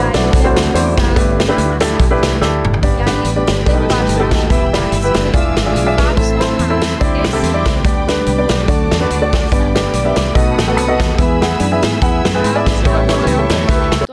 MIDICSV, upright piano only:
0, 0, Header, 1, 2, 480
1, 0, Start_track
1, 0, Key_signature, 1, "major"
1, 0, Tempo, 417246
1, 1340, Time_signature, 4, 2, 24, 8
1, 16165, End_track
2, 0, Start_track
2, 0, Title_t, "Upright piano"
2, 0, Program_c, 0, 0
2, 0, Note_on_c, 0, 50, 66
2, 117, Note_off_c, 0, 50, 0
2, 158, Note_on_c, 0, 57, 74
2, 160, Note_on_c, 0, 62, 68
2, 163, Note_on_c, 0, 64, 70
2, 163, Note_on_c, 0, 66, 67
2, 166, Note_on_c, 0, 74, 86
2, 402, Note_off_c, 0, 57, 0
2, 403, Note_off_c, 0, 62, 0
2, 404, Note_off_c, 0, 64, 0
2, 405, Note_off_c, 0, 66, 0
2, 406, Note_off_c, 0, 74, 0
2, 507, Note_on_c, 0, 57, 76
2, 508, Note_on_c, 0, 62, 70
2, 509, Note_on_c, 0, 66, 69
2, 510, Note_on_c, 0, 64, 67
2, 512, Note_on_c, 0, 72, 82
2, 770, Note_off_c, 0, 57, 0
2, 771, Note_off_c, 0, 62, 0
2, 772, Note_off_c, 0, 64, 0
2, 772, Note_off_c, 0, 66, 0
2, 773, Note_off_c, 0, 72, 0
2, 853, Note_on_c, 0, 57, 70
2, 854, Note_on_c, 0, 62, 58
2, 856, Note_on_c, 0, 64, 65
2, 856, Note_on_c, 0, 66, 66
2, 859, Note_on_c, 0, 72, 82
2, 1220, Note_off_c, 0, 57, 0
2, 1221, Note_off_c, 0, 62, 0
2, 1222, Note_off_c, 0, 64, 0
2, 1222, Note_off_c, 0, 66, 0
2, 1223, Note_off_c, 0, 72, 0
2, 1333, Note_on_c, 0, 57, 76
2, 1335, Note_on_c, 0, 43, 70
2, 1336, Note_on_c, 0, 62, 70
2, 1337, Note_on_c, 0, 67, 65
2, 1338, Note_on_c, 0, 64, 66
2, 1338, Note_on_c, 0, 71, 86
2, 1622, Note_off_c, 0, 57, 0
2, 1623, Note_off_c, 0, 62, 0
2, 1624, Note_off_c, 0, 64, 0
2, 1624, Note_off_c, 0, 67, 0
2, 1624, Note_off_c, 0, 71, 0
2, 1706, Note_on_c, 0, 62, 87
2, 1708, Note_on_c, 0, 57, 87
2, 1708, Note_on_c, 0, 64, 83
2, 1711, Note_on_c, 0, 67, 77
2, 1711, Note_on_c, 0, 71, 98
2, 1974, Note_off_c, 0, 62, 0
2, 1975, Note_off_c, 0, 57, 0
2, 1975, Note_off_c, 0, 64, 0
2, 1976, Note_off_c, 0, 67, 0
2, 1976, Note_off_c, 0, 71, 0
2, 2036, Note_off_c, 0, 43, 0
2, 2076, Note_on_c, 0, 62, 80
2, 2077, Note_on_c, 0, 57, 96
2, 2079, Note_on_c, 0, 64, 80
2, 2081, Note_on_c, 0, 67, 82
2, 2084, Note_on_c, 0, 69, 106
2, 2320, Note_off_c, 0, 62, 0
2, 2321, Note_off_c, 0, 57, 0
2, 2322, Note_off_c, 0, 64, 0
2, 2322, Note_off_c, 0, 67, 0
2, 2324, Note_off_c, 0, 69, 0
2, 2423, Note_on_c, 0, 57, 84
2, 2424, Note_on_c, 0, 62, 84
2, 2424, Note_on_c, 0, 64, 82
2, 2427, Note_on_c, 0, 67, 80
2, 2428, Note_on_c, 0, 71, 92
2, 2688, Note_off_c, 0, 57, 0
2, 2688, Note_off_c, 0, 62, 0
2, 2688, Note_off_c, 0, 64, 0
2, 2690, Note_off_c, 0, 67, 0
2, 2690, Note_off_c, 0, 71, 0
2, 2774, Note_on_c, 0, 62, 76
2, 2775, Note_on_c, 0, 57, 79
2, 2775, Note_on_c, 0, 67, 78
2, 2777, Note_on_c, 0, 64, 73
2, 2778, Note_on_c, 0, 69, 88
2, 3141, Note_off_c, 0, 57, 0
2, 3141, Note_off_c, 0, 62, 0
2, 3141, Note_off_c, 0, 67, 0
2, 3142, Note_off_c, 0, 64, 0
2, 3142, Note_off_c, 0, 69, 0
2, 3254, Note_on_c, 0, 59, 77
2, 3254, Note_on_c, 0, 62, 69
2, 3255, Note_on_c, 0, 43, 62
2, 3256, Note_on_c, 0, 67, 70
2, 3258, Note_on_c, 0, 74, 83
2, 3451, Note_off_c, 0, 59, 0
2, 3451, Note_off_c, 0, 62, 0
2, 3451, Note_off_c, 0, 67, 0
2, 3452, Note_off_c, 0, 74, 0
2, 3519, Note_on_c, 0, 59, 80
2, 3519, Note_on_c, 0, 67, 75
2, 3521, Note_on_c, 0, 62, 75
2, 3523, Note_on_c, 0, 71, 84
2, 3762, Note_off_c, 0, 59, 0
2, 3762, Note_off_c, 0, 67, 0
2, 3763, Note_off_c, 0, 62, 0
2, 3764, Note_off_c, 0, 71, 0
2, 3865, Note_on_c, 0, 59, 64
2, 3865, Note_on_c, 0, 62, 57
2, 3866, Note_on_c, 0, 67, 58
2, 3868, Note_on_c, 0, 74, 72
2, 3958, Note_off_c, 0, 43, 0
2, 4130, Note_off_c, 0, 59, 0
2, 4130, Note_off_c, 0, 62, 0
2, 4130, Note_off_c, 0, 67, 0
2, 4131, Note_off_c, 0, 74, 0
2, 4208, Note_on_c, 0, 57, 71
2, 4210, Note_on_c, 0, 47, 57
2, 4211, Note_on_c, 0, 63, 61
2, 4211, Note_on_c, 0, 67, 60
2, 4216, Note_on_c, 0, 71, 71
2, 4500, Note_off_c, 0, 57, 0
2, 4502, Note_off_c, 0, 63, 0
2, 4502, Note_off_c, 0, 67, 0
2, 4504, Note_off_c, 0, 71, 0
2, 4584, Note_on_c, 0, 57, 61
2, 4585, Note_on_c, 0, 63, 66
2, 4589, Note_on_c, 0, 67, 65
2, 4590, Note_on_c, 0, 71, 72
2, 4757, Note_off_c, 0, 57, 0
2, 4758, Note_off_c, 0, 63, 0
2, 4760, Note_off_c, 0, 67, 0
2, 4760, Note_off_c, 0, 71, 0
2, 4825, Note_on_c, 0, 57, 75
2, 4828, Note_on_c, 0, 63, 64
2, 4828, Note_on_c, 0, 67, 66
2, 4829, Note_on_c, 0, 69, 78
2, 4916, Note_off_c, 0, 47, 0
2, 5090, Note_off_c, 0, 57, 0
2, 5092, Note_off_c, 0, 63, 0
2, 5092, Note_off_c, 0, 67, 0
2, 5093, Note_off_c, 0, 69, 0
2, 5172, Note_on_c, 0, 59, 68
2, 5174, Note_on_c, 0, 64, 61
2, 5176, Note_on_c, 0, 52, 63
2, 5177, Note_on_c, 0, 67, 60
2, 5177, Note_on_c, 0, 76, 76
2, 5371, Note_off_c, 0, 59, 0
2, 5372, Note_off_c, 0, 64, 0
2, 5374, Note_off_c, 0, 67, 0
2, 5374, Note_off_c, 0, 76, 0
2, 5440, Note_on_c, 0, 59, 68
2, 5443, Note_on_c, 0, 64, 59
2, 5445, Note_on_c, 0, 67, 68
2, 5445, Note_on_c, 0, 74, 73
2, 5684, Note_off_c, 0, 59, 0
2, 5686, Note_off_c, 0, 64, 0
2, 5687, Note_off_c, 0, 67, 0
2, 5687, Note_off_c, 0, 74, 0
2, 5792, Note_on_c, 0, 64, 58
2, 5793, Note_on_c, 0, 59, 66
2, 5795, Note_on_c, 0, 67, 63
2, 5798, Note_on_c, 0, 71, 77
2, 5880, Note_off_c, 0, 52, 0
2, 6055, Note_off_c, 0, 59, 0
2, 6055, Note_off_c, 0, 64, 0
2, 6057, Note_off_c, 0, 67, 0
2, 6058, Note_off_c, 0, 71, 0
2, 6138, Note_on_c, 0, 62, 75
2, 6140, Note_on_c, 0, 65, 70
2, 6141, Note_on_c, 0, 52, 60
2, 6141, Note_on_c, 0, 68, 63
2, 6145, Note_on_c, 0, 76, 75
2, 6427, Note_off_c, 0, 62, 0
2, 6428, Note_off_c, 0, 65, 0
2, 6429, Note_off_c, 0, 68, 0
2, 6431, Note_off_c, 0, 76, 0
2, 6510, Note_on_c, 0, 62, 67
2, 6512, Note_on_c, 0, 65, 66
2, 6512, Note_on_c, 0, 68, 61
2, 6514, Note_on_c, 0, 76, 72
2, 6683, Note_off_c, 0, 62, 0
2, 6683, Note_off_c, 0, 65, 0
2, 6683, Note_off_c, 0, 68, 0
2, 6684, Note_off_c, 0, 76, 0
2, 6744, Note_on_c, 0, 62, 72
2, 6745, Note_on_c, 0, 65, 67
2, 6747, Note_on_c, 0, 76, 86
2, 6750, Note_on_c, 0, 68, 71
2, 6844, Note_off_c, 0, 52, 0
2, 7012, Note_off_c, 0, 62, 0
2, 7012, Note_off_c, 0, 65, 0
2, 7013, Note_off_c, 0, 76, 0
2, 7015, Note_off_c, 0, 68, 0
2, 7099, Note_on_c, 0, 60, 63
2, 7100, Note_on_c, 0, 64, 63
2, 7101, Note_on_c, 0, 45, 58
2, 7104, Note_on_c, 0, 69, 57
2, 7106, Note_on_c, 0, 76, 77
2, 7297, Note_off_c, 0, 60, 0
2, 7297, Note_off_c, 0, 64, 0
2, 7299, Note_off_c, 0, 69, 0
2, 7300, Note_off_c, 0, 76, 0
2, 7363, Note_on_c, 0, 60, 70
2, 7363, Note_on_c, 0, 64, 64
2, 7365, Note_on_c, 0, 69, 64
2, 7365, Note_on_c, 0, 72, 76
2, 7607, Note_off_c, 0, 60, 0
2, 7607, Note_off_c, 0, 64, 0
2, 7608, Note_off_c, 0, 69, 0
2, 7608, Note_off_c, 0, 72, 0
2, 7706, Note_on_c, 0, 60, 83
2, 7707, Note_on_c, 0, 64, 79
2, 7711, Note_on_c, 0, 76, 83
2, 7712, Note_on_c, 0, 69, 72
2, 7804, Note_off_c, 0, 45, 0
2, 7974, Note_off_c, 0, 60, 0
2, 7974, Note_off_c, 0, 64, 0
2, 7976, Note_off_c, 0, 76, 0
2, 7977, Note_off_c, 0, 69, 0
2, 8056, Note_on_c, 0, 60, 85
2, 8058, Note_on_c, 0, 67, 77
2, 8059, Note_on_c, 0, 50, 70
2, 8060, Note_on_c, 0, 64, 76
2, 8063, Note_on_c, 0, 74, 93
2, 8348, Note_off_c, 0, 60, 0
2, 8349, Note_off_c, 0, 67, 0
2, 8350, Note_off_c, 0, 64, 0
2, 8351, Note_off_c, 0, 74, 0
2, 8429, Note_on_c, 0, 60, 83
2, 8431, Note_on_c, 0, 64, 77
2, 8432, Note_on_c, 0, 67, 78
2, 8435, Note_on_c, 0, 69, 96
2, 8603, Note_off_c, 0, 60, 0
2, 8604, Note_off_c, 0, 64, 0
2, 8605, Note_off_c, 0, 67, 0
2, 8606, Note_off_c, 0, 69, 0
2, 8667, Note_on_c, 0, 60, 73
2, 8671, Note_on_c, 0, 67, 69
2, 8672, Note_on_c, 0, 64, 65
2, 8674, Note_on_c, 0, 74, 84
2, 8764, Note_off_c, 0, 50, 0
2, 8935, Note_off_c, 0, 60, 0
2, 8937, Note_off_c, 0, 64, 0
2, 8937, Note_off_c, 0, 67, 0
2, 8938, Note_off_c, 0, 74, 0
2, 9022, Note_on_c, 0, 59, 69
2, 9024, Note_on_c, 0, 62, 60
2, 9027, Note_on_c, 0, 50, 60
2, 9027, Note_on_c, 0, 67, 65
2, 9029, Note_on_c, 0, 74, 73
2, 9220, Note_off_c, 0, 59, 0
2, 9220, Note_off_c, 0, 62, 0
2, 9222, Note_off_c, 0, 67, 0
2, 9223, Note_off_c, 0, 74, 0
2, 9287, Note_on_c, 0, 59, 68
2, 9289, Note_on_c, 0, 62, 62
2, 9289, Note_on_c, 0, 67, 59
2, 9294, Note_on_c, 0, 71, 76
2, 9530, Note_off_c, 0, 59, 0
2, 9532, Note_off_c, 0, 62, 0
2, 9532, Note_off_c, 0, 67, 0
2, 9534, Note_off_c, 0, 71, 0
2, 9637, Note_on_c, 0, 59, 64
2, 9643, Note_on_c, 0, 62, 61
2, 9644, Note_on_c, 0, 67, 58
2, 9645, Note_on_c, 0, 74, 74
2, 9728, Note_off_c, 0, 50, 0
2, 9900, Note_off_c, 0, 59, 0
2, 9903, Note_off_c, 0, 62, 0
2, 9904, Note_off_c, 0, 67, 0
2, 9904, Note_off_c, 0, 74, 0
2, 9985, Note_on_c, 0, 57, 69
2, 9986, Note_on_c, 0, 50, 63
2, 9986, Note_on_c, 0, 62, 64
2, 9986, Note_on_c, 0, 66, 67
2, 9992, Note_on_c, 0, 74, 75
2, 10273, Note_off_c, 0, 57, 0
2, 10274, Note_off_c, 0, 62, 0
2, 10274, Note_off_c, 0, 66, 0
2, 10277, Note_off_c, 0, 74, 0
2, 10355, Note_on_c, 0, 57, 67
2, 10356, Note_on_c, 0, 62, 64
2, 10356, Note_on_c, 0, 66, 66
2, 10360, Note_on_c, 0, 71, 80
2, 10527, Note_off_c, 0, 57, 0
2, 10528, Note_off_c, 0, 62, 0
2, 10528, Note_off_c, 0, 66, 0
2, 10530, Note_off_c, 0, 71, 0
2, 10601, Note_on_c, 0, 57, 76
2, 10602, Note_on_c, 0, 62, 64
2, 10607, Note_on_c, 0, 66, 63
2, 10607, Note_on_c, 0, 74, 82
2, 10688, Note_off_c, 0, 50, 0
2, 10862, Note_off_c, 0, 57, 0
2, 10863, Note_off_c, 0, 62, 0
2, 10865, Note_off_c, 0, 66, 0
2, 10865, Note_off_c, 0, 74, 0
2, 10949, Note_on_c, 0, 67, 65
2, 10950, Note_on_c, 0, 59, 65
2, 10950, Note_on_c, 0, 62, 62
2, 10952, Note_on_c, 0, 43, 59
2, 10953, Note_on_c, 0, 74, 68
2, 11144, Note_off_c, 0, 59, 0
2, 11144, Note_off_c, 0, 62, 0
2, 11144, Note_off_c, 0, 67, 0
2, 11145, Note_off_c, 0, 74, 0
2, 11211, Note_on_c, 0, 62, 57
2, 11212, Note_on_c, 0, 59, 67
2, 11216, Note_on_c, 0, 74, 70
2, 11217, Note_on_c, 0, 67, 69
2, 11453, Note_off_c, 0, 62, 0
2, 11454, Note_off_c, 0, 59, 0
2, 11456, Note_off_c, 0, 67, 0
2, 11456, Note_off_c, 0, 74, 0
2, 11558, Note_on_c, 0, 59, 65
2, 11559, Note_on_c, 0, 62, 62
2, 11562, Note_on_c, 0, 67, 62
2, 11563, Note_on_c, 0, 76, 70
2, 11651, Note_off_c, 0, 43, 0
2, 11821, Note_off_c, 0, 59, 0
2, 11822, Note_off_c, 0, 62, 0
2, 11823, Note_off_c, 0, 67, 0
2, 11823, Note_off_c, 0, 76, 0
2, 11901, Note_on_c, 0, 59, 72
2, 11901, Note_on_c, 0, 66, 66
2, 11903, Note_on_c, 0, 47, 61
2, 11904, Note_on_c, 0, 69, 61
2, 11904, Note_on_c, 0, 75, 78
2, 12191, Note_off_c, 0, 59, 0
2, 12191, Note_off_c, 0, 66, 0
2, 12193, Note_off_c, 0, 69, 0
2, 12193, Note_off_c, 0, 75, 0
2, 12274, Note_on_c, 0, 59, 72
2, 12276, Note_on_c, 0, 66, 62
2, 12278, Note_on_c, 0, 69, 64
2, 12280, Note_on_c, 0, 78, 78
2, 12447, Note_off_c, 0, 59, 0
2, 12448, Note_off_c, 0, 66, 0
2, 12449, Note_off_c, 0, 69, 0
2, 12450, Note_off_c, 0, 78, 0
2, 12512, Note_on_c, 0, 59, 80
2, 12513, Note_on_c, 0, 66, 70
2, 12516, Note_on_c, 0, 69, 66
2, 12520, Note_on_c, 0, 75, 83
2, 12606, Note_off_c, 0, 47, 0
2, 12778, Note_off_c, 0, 59, 0
2, 12778, Note_off_c, 0, 66, 0
2, 12780, Note_off_c, 0, 69, 0
2, 12782, Note_off_c, 0, 75, 0
2, 12865, Note_on_c, 0, 59, 72
2, 12869, Note_on_c, 0, 52, 64
2, 12869, Note_on_c, 0, 64, 61
2, 12872, Note_on_c, 0, 76, 74
2, 12873, Note_on_c, 0, 68, 65
2, 13061, Note_off_c, 0, 59, 0
2, 13063, Note_off_c, 0, 64, 0
2, 13065, Note_off_c, 0, 68, 0
2, 13065, Note_off_c, 0, 76, 0
2, 13128, Note_on_c, 0, 59, 68
2, 13130, Note_on_c, 0, 64, 70
2, 13135, Note_on_c, 0, 68, 71
2, 13136, Note_on_c, 0, 78, 77
2, 13371, Note_off_c, 0, 59, 0
2, 13372, Note_off_c, 0, 64, 0
2, 13374, Note_off_c, 0, 68, 0
2, 13375, Note_off_c, 0, 78, 0
2, 13476, Note_on_c, 0, 59, 64
2, 13477, Note_on_c, 0, 64, 58
2, 13480, Note_on_c, 0, 68, 67
2, 13484, Note_on_c, 0, 76, 75
2, 13569, Note_off_c, 0, 52, 0
2, 13739, Note_off_c, 0, 59, 0
2, 13740, Note_off_c, 0, 64, 0
2, 13742, Note_off_c, 0, 68, 0
2, 13743, Note_off_c, 0, 76, 0
2, 13824, Note_on_c, 0, 59, 80
2, 13825, Note_on_c, 0, 64, 71
2, 13829, Note_on_c, 0, 68, 71
2, 13829, Note_on_c, 0, 78, 84
2, 14112, Note_off_c, 0, 59, 0
2, 14113, Note_off_c, 0, 64, 0
2, 14115, Note_off_c, 0, 68, 0
2, 14115, Note_off_c, 0, 78, 0
2, 14198, Note_on_c, 0, 59, 73
2, 14198, Note_on_c, 0, 64, 65
2, 14202, Note_on_c, 0, 71, 83
2, 14204, Note_on_c, 0, 68, 72
2, 14368, Note_off_c, 0, 59, 0
2, 14368, Note_off_c, 0, 64, 0
2, 14370, Note_off_c, 0, 71, 0
2, 14371, Note_off_c, 0, 68, 0
2, 14441, Note_on_c, 0, 59, 74
2, 14443, Note_on_c, 0, 64, 67
2, 14445, Note_on_c, 0, 68, 70
2, 14445, Note_on_c, 0, 74, 87
2, 14701, Note_off_c, 0, 59, 0
2, 14702, Note_off_c, 0, 64, 0
2, 14703, Note_off_c, 0, 68, 0
2, 14703, Note_off_c, 0, 74, 0
2, 14787, Note_on_c, 0, 57, 74
2, 14790, Note_on_c, 0, 64, 60
2, 14791, Note_on_c, 0, 45, 66
2, 14792, Note_on_c, 0, 67, 70
2, 14793, Note_on_c, 0, 73, 76
2, 14981, Note_off_c, 0, 57, 0
2, 14983, Note_off_c, 0, 64, 0
2, 14984, Note_off_c, 0, 67, 0
2, 14984, Note_off_c, 0, 73, 0
2, 15054, Note_on_c, 0, 57, 73
2, 15057, Note_on_c, 0, 67, 68
2, 15059, Note_on_c, 0, 64, 68
2, 15059, Note_on_c, 0, 73, 88
2, 15293, Note_off_c, 0, 57, 0
2, 15294, Note_off_c, 0, 67, 0
2, 15295, Note_off_c, 0, 64, 0
2, 15296, Note_off_c, 0, 73, 0
2, 15399, Note_on_c, 0, 57, 66
2, 15400, Note_on_c, 0, 64, 67
2, 15403, Note_on_c, 0, 67, 64
2, 15405, Note_on_c, 0, 76, 75
2, 15488, Note_off_c, 0, 45, 0
2, 15659, Note_off_c, 0, 57, 0
2, 15660, Note_off_c, 0, 64, 0
2, 15661, Note_off_c, 0, 67, 0
2, 15662, Note_off_c, 0, 76, 0
2, 15745, Note_on_c, 0, 57, 82
2, 15746, Note_on_c, 0, 67, 72
2, 15747, Note_on_c, 0, 64, 72
2, 15749, Note_on_c, 0, 71, 81
2, 16031, Note_off_c, 0, 57, 0
2, 16032, Note_off_c, 0, 64, 0
2, 16032, Note_off_c, 0, 67, 0
2, 16033, Note_off_c, 0, 71, 0
2, 16115, Note_on_c, 0, 57, 75
2, 16119, Note_on_c, 0, 64, 65
2, 16119, Note_on_c, 0, 67, 69
2, 16119, Note_on_c, 0, 73, 83
2, 16165, Note_off_c, 0, 57, 0
2, 16165, Note_off_c, 0, 64, 0
2, 16165, Note_off_c, 0, 67, 0
2, 16165, Note_off_c, 0, 73, 0
2, 16165, End_track
0, 0, End_of_file